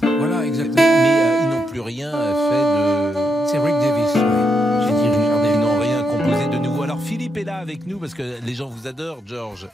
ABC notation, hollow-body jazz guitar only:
X:1
M:4/4
L:1/8
Q:"Swing" 1/4=58
K:Bblyd
V:1 name="Hollow-body jazz guitar"
[B,DAc]8 | [=B,,A,DF]4 [E,^B,D^G]4 |]